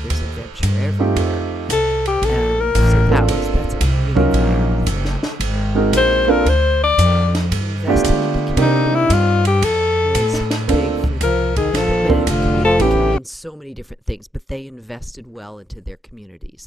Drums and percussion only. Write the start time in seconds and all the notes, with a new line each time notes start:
0.10 kick, ride
0.63 kick, hi-hat pedal, ride
1.16 kick, ride
1.69 kick, hi-hat pedal, ride
2.06 ride
2.22 kick, ride
2.75 kick, hi-hat pedal, ride
3.28 kick, ride
3.81 kick, hi-hat pedal, ride
4.17 kick
4.34 kick, ride
4.87 kick, hi-hat pedal, ride
5.05 snare
5.23 snare
5.40 kick, ride
5.93 kick, hi-hat pedal, ride
6.46 kick, ride
6.99 kick, hi-hat pedal, ride
7.35 snare, ride
7.52 kick, ride
8.04 kick, hi-hat pedal, ride
8.57 kick, ride
9.10 kick, hi-hat pedal, ride
9.45 ride
9.62 kick, ride
10.15 kick, hi-hat pedal, ride
10.33 snare
10.51 snare, ride
10.68 kick, ride
11.04 kick
11.21 kick, hi-hat pedal, ride
11.56 kick, ride
11.74 kick, snare, ride
12.10 kick
12.27 kick, hi-hat pedal, ride
12.80 kick, ride